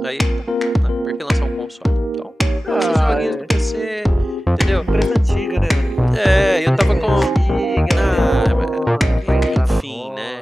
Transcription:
0.20 A#3 C4 F4 A#4, finger snap, kick
0.47 A#3 C4 F4 A#4
0.61 finger snap
0.75 kick
0.89 A#3 C4 F4 A#4
1.30 A#3 C4 F4 A#4, finger snap, kick
1.85 A#3 D#4 G4 A#4, kick
2.40 A#3 D#4 G4 C#5, finger snap, kick
2.67 A#3 D#4 G4 A#4
2.82 finger snap
2.95 kick
3.09 A#3 D#4 G4 C5
3.50 A#3 D#4 G4 A#4, finger snap, kick
4.05 F1 C4 F4 G4 G#4, kick
4.47 F2
4.60 F1 C4 F4 G4 G#4, finger snap, kick
4.88 G#1 C4 F4 G4 A#4
5.02 finger snap
5.16 kick
5.29 F1 C4 F4 G4 G#4
5.57 G1
5.70 C4 F4 G4 G#4, finger snap, kick
5.98 B1
6.25 C2 C4 D#4 G4 A#4, kick
6.67 C3
6.80 C2 C4 D#4 G4 A#4, finger snap, kick
7.08 C2 C4 D#4 G4 C5 A#5
7.22 G#5, finger snap
7.36 G5, kick
7.49 A#1 C4 D#4 G4 A#4
7.63 F5
7.77 D#2
7.90 C4 D#4 G4 A#4 D#5, finger snap, kick
8.04 C2
8.18 A#1 C4 F4 A#4 C5 F5
8.32 A1
8.46 A#1, kick
8.87 A#2
9.01 A#1 C4 F4 A#4 D#5, finger snap, kick
9.28 C2 C4 F4 A#4 D#5
9.42 finger snap
9.56 kick
9.70 G#1 C4 F4 A#4 C5

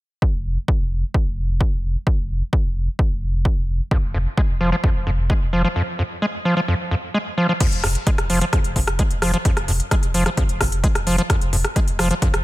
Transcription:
0.22 kick
0.34 F1
0.45 F1
0.68 kick
0.80 F1
0.91 F1
1.14 kick
1.26 F1
1.37 F1
1.49 F1
1.61 kick
1.72 F1
1.84 F1
2.07 kick
2.18 F1
2.30 F1
2.53 kick
2.64 F1
2.76 F1
2.99 kick
3.11 F1
3.22 F1
3.34 F1
3.45 kick
3.57 F1
3.68 F1
3.91 F2, kick
4.03 F1
4.14 F1 F2
4.37 G#3, kick
4.49 F1
4.61 F1 F3
4.72 F3
4.84 F2, kick
4.95 F1
5.07 F1 F2
5.18 F1
5.30 G#3, kick
5.41 F1
5.53 F1 F3
5.64 F3
5.76 F2
5.99 F2
6.22 G#3
6.45 F3
6.57 F3
6.68 F2
6.91 F2
7.14 G#3
7.38 F3
7.49 F3
7.61 F2, kick, closed hi-hat, crash
7.72 F1, closed hi-hat
7.84 F1 F2, cross-stick, open hi-hat
7.95 closed hi-hat
8.07 G#3, kick, closed hi-hat
8.18 F1, cross-stick, closed hi-hat
8.30 F1 F3, open hi-hat
8.41 closed hi-hat
8.53 F2, kick, cross-stick, closed hi-hat
8.64 F1, closed hi-hat
8.76 F1 F2, kick, open hi-hat
8.88 F1, cross-stick, closed hi-hat
8.99 G#3, kick, closed hi-hat
9.11 F1, closed hi-hat
9.22 F1 F3, cross-stick, open hi-hat
9.34 F3, closed hi-hat
9.45 F2, kick, closed hi-hat
9.57 F1, cross-stick, closed hi-hat
9.68 F1 F2, open hi-hat
9.80 closed hi-hat
9.91 G#3, kick, cross-stick, closed hi-hat
10.03 F1, closed hi-hat
10.14 F1 F3, open hi-hat
10.26 F3, cross-stick, closed hi-hat
10.37 F2, kick, closed hi-hat
10.49 F1, closed hi-hat
10.61 F1 F2, kick, cross-stick, open hi-hat
10.72 F1, closed hi-hat
10.84 G#3, kick, closed hi-hat
10.95 F1, cross-stick, closed hi-hat
11.07 F1 F3, open hi-hat
11.18 F3, closed hi-hat
11.30 F2, kick, cross-stick, closed hi-hat
11.41 F1, closed hi-hat
11.53 F1 F2, open hi-hat
11.65 cross-stick, closed hi-hat
11.76 G#3, kick, closed hi-hat
11.87 F1, closed hi-hat
11.99 F1 F3, cross-stick, open hi-hat
12.11 F3, closed hi-hat
12.22 F2, kick, closed hi-hat
12.34 F1, cross-stick, closed hi-hat

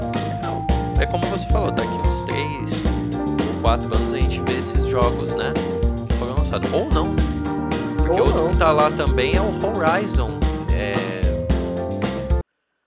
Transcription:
Already playing: A#3 D#4 G4 A#4
0.01 A#2 F5, closed hi-hat
0.14 G#1 D#4 G4 A#4 D#5, finger snap, snare, closed hi-hat
0.42 A1 G5, snare, closed hi-hat
0.69 A#1 A#3 D4 F4 A#4, kick, snare, closed hi-hat
0.95 F5, kick, closed hi-hat
1.10 A1
1.22 A#1 A#3 D4 F4 A#4 D5 F5, finger snap, snare, closed hi-hat
1.49 A#1 F4 A#4 F5, kick, closed hi-hat
1.64 A#3 D4 F4 A#4
1.76 F2 A#3 C4 F4 A#4 A#5, snare, closed hi-hat
2.04 F3 A#3 C4 F4, kick, closed hi-hat
2.18 closed hi-hat
2.30 G#1 A#3 C4 F4 A#4 C5 F5, finger snap
2.58 A1 D#4
2.72 snare
2.85 A#1 A#3 D4 F4 G4, kick, snare, closed hi-hat
3.12 A#3 C4 F4 G4, closed hi-hat
3.19 D4
3.26 D2, closed hi-hat
3.39 F2 D4 D#4 G4 A#4 F5, finger snap, snare, closed hi-hat
3.66 A#2 F4, kick, closed hi-hat
3.81 closed hi-hat
3.94 A#2 F4, kick, snare, closed hi-hat
4.21 F2, kick, closed hi-hat
4.47 D4 G4 A#4 F5, finger snap, snare, closed hi-hat
4.75 A1 G4, kick, closed hi-hat
5.01 A#1 A#3 D4 F4 G4 A#4, kick, snare, closed hi-hat
5.21 A4
5.28 A#3 D4 F4 G4 A#4, closed hi-hat
5.42 D2
5.55 F2 D4 G4 A#4 F5, finger snap, snare, closed hi-hat
5.82 A#2, kick, closed hi-hat
5.97 closed hi-hat
6.10 A#2, kick, snare, closed hi-hat
6.37 F2 D4, kick, closed hi-hat
6.51 F4
6.63 D4 G4 A#4 F5, finger snap, snare, closed hi-hat
6.78 A4
6.90 D#2 D#3 G3 A#3 D#4 G4 A#4, kick, snare, closed hi-hat
7.05 G4
7.18 D4, kick, snare, closed hi-hat
7.45 D#3 G3 A#3 G4, closed hi-hat
7.58 D#2
7.71 A#2 D#4 G4 A#4 D#5, finger snap, snare, closed hi-hat
7.98 D#3 F4, kick, closed hi-hat
8.13 closed hi-hat
8.26 D#2 F4, kick, snare, closed hi-hat
8.53 kick, closed hi-hat
8.66 D#2
8.79 D#4 G4 A#4 D#5, finger snap, snare, closed hi-hat
9.06 D2 G4, kick, closed hi-hat
9.33 D#2 G3 A#3 D#4 F4 G4, kick, snare, closed hi-hat
9.60 G3 A#3 D#4 F#4, closed hi-hat
9.69 G4
9.73 G2, closed hi-hat
9.87 A#2 D#4 G4 A#4 D#5, finger snap, snare, closed hi-hat
10.14 kick, closed hi-hat
10.28 D3, closed hi-hat
10.42 D#3, kick, snare, closed hi-hat
10.68 A#2 A#4, kick, closed hi-hat
10.82 G4
10.94 D#4 F4 G4 A#4 D#5, finger snap, snare, closed hi-hat
11.09 D#4
11.22 E2 C5, kick, snare, closed hi-hat
11.49 F2 A3 C4 F4 G4, kick, snare, closed hi-hat
11.76 A3 C4 F4 G4, closed hi-hat
11.89 G2, closed hi-hat
12.02 C2 C4 G4 A4 F5, finger snap, snare, closed hi-hat
12.30 F3 A4, kick, closed hi-hat

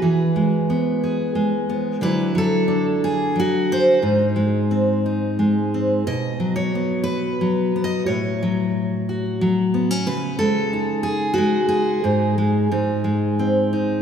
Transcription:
Already playing: B4
0.02 E3 G#4
0.36 G#3
0.70 B3
1.04 G#4
1.35 G#3
1.69 B3
2.01 D3 F#3 D4 E4 B4
2.35 F#3 A4
2.68 D4
3.04 G#4
3.36 F#3 F#4
3.72 C5
4.02 G#2 D#4
4.36 G#3
4.71 C4
5.06 D#4
5.39 G#3
5.74 C4
6.07 B2 D#5
6.40 F#3
6.56 C#5
6.75 B3
7.04 B4
7.41 F#3
7.76 B3
7.84 D#5
8.06 A2 C#5
8.43 F#3
9.09 F#4
9.41 F#3
9.74 B3
9.91 C#4
10.07 C#3 B4
10.39 G#3 A4
10.73 D#4
11.03 G#4
11.34 F#4
11.38 G#3
11.69 G#4
12.04 G#2 D#4
12.38 G#3
12.72 G#2 D#4
13.04 G#3
13.39 C4
13.73 D#4

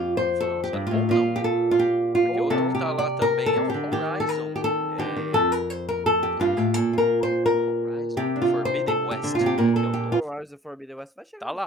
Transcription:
Already playing: F2 F4 G4
0.17 C5
0.40 A4
0.64 G4
0.73 G2
0.87 F4
0.91 A2
1.09 A#2 F4
1.36 G4
1.44 A4
1.71 F4
1.79 G4
2.15 F4
2.50 C3 A4
2.75 G4
2.99 D5
3.22 A#4
3.46 A4
3.56 C3
3.70 G4
3.74 D3
3.92 D#3 G4
4.20 A4
4.29 A#4
4.56 G4
4.64 A4
4.98 D3 G4
5.16 D#3
5.33 F2 A4
5.52 A#4
5.70 C5
5.89 A#4
6.06 A4
6.23 G4
6.40 G2 F4
6.57 A2 G4
6.74 A#2 A4
6.93 F4
6.98 A#4
7.23 C5
7.46 A#4
8.17 C3 G4
8.36 D4
8.42 F4
8.65 C5
8.88 A4
9.11 G4
9.24 D3
9.35 F4
9.41 C3
9.46 G4
9.58 A#2 A#4
9.76 A4
9.94 G4
10.12 F4

